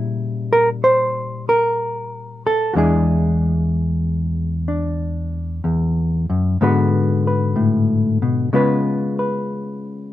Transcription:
Already playing: A#2 C#3 G3 E4 A#4
0.53 A#4
0.84 C5
1.49 A#4
2.47 A4
2.74 E2 G#3 D4 E4 F#4
2.78 G#4
4.68 D4
5.64 E2
6.30 F#2
6.61 G#2 D3 B3 F#4 B4
7.27 B4
7.56 A2
8.22 B2
8.53 C#3 G#3 B3 F4 B4
9.19 B4

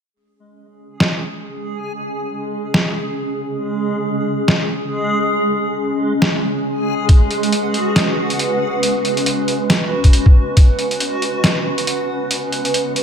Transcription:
0.13 G#3 C#4 G#4
1.00 snare
2.74 snare
4.48 snare
6.22 snare
7.09 F#4 B4, kick, closed hi-hat
7.31 closed hi-hat
7.43 closed hi-hat
7.52 closed hi-hat
7.74 closed hi-hat
7.96 snare, closed hi-hat
8.30 closed hi-hat
8.39 closed hi-hat
8.83 closed hi-hat
9.05 closed hi-hat
9.17 closed hi-hat
9.26 closed hi-hat
9.48 closed hi-hat
9.70 snare, closed hi-hat
10.04 kick, closed hi-hat
10.13 closed hi-hat
10.26 kick
10.57 kick, closed hi-hat
10.79 closed hi-hat
10.91 closed hi-hat
11.00 closed hi-hat
11.22 closed hi-hat
11.44 snare, closed hi-hat
11.78 closed hi-hat
11.87 closed hi-hat
12.31 closed hi-hat
12.52 closed hi-hat
12.65 closed hi-hat
12.74 closed hi-hat
12.96 closed hi-hat

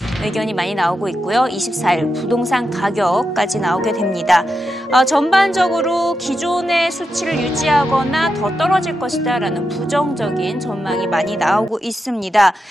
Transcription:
Already playing: A#1 C3 C#3 F3 A#3 F4 C#5 F5
0.01 snare, closed hi-hat
0.08 closed hi-hat
0.12 snare, closed hi-hat
0.20 D#3 A#3 D#4
0.26 F#4
0.45 A#4
0.87 D#3 A#3
0.92 F#4
1.11 G#4
1.34 F#4
1.56 F4
1.76 D#3 A#3
1.81 F#4
1.98 D#3 A#3 D#4
2.03 F#4
2.23 F4
2.65 D#3 A#3
2.70 F#3
3.12 F#4
3.53 D#3 A#3
3.59 F#4
3.76 A#3 F4 A#4
3.81 C#5
4.01 D#5
4.43 A#3 F4
4.48 C#5
4.67 C#5
4.90 C5
5.11 A#4
5.31 A#3 F4
5.37 C#5
5.54 A#3 F4 A#4, riser
5.59 C#5
5.79 C5
6.20 A#3 F4
6.26 C#4
6.68 C#5
7.09 A#3 F4
7.14 C#5
7.31 D#3 F#3 A#3 D#4, downlifter
7.37 F#4
7.56 A#4
7.65 D#3 A#3
7.71 F#4
8.23 G#4
8.45 F#4
8.67 F4
9.12 G#3 D#4
9.34 F4
9.43 D#3 A#3
9.48 F#4
9.76 D#3 A#3
9.81 F#4
10.20 D#3 A#3 F#4
10.25 F#4
10.87 C#3 F3 A#3 F4 A#4
10.92 C#5
11.12 D#5
11.21 A#3 F4
11.26 C#5

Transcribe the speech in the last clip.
의견이 많이 나오고 있고요. 24일 부동산 가격까지 나오게 됩니다. 어, 전반적으로 기존의 수치를 유지하거나 더 떨어질 것이다라는 부정적인 전망이 많이 나오고 있습니다.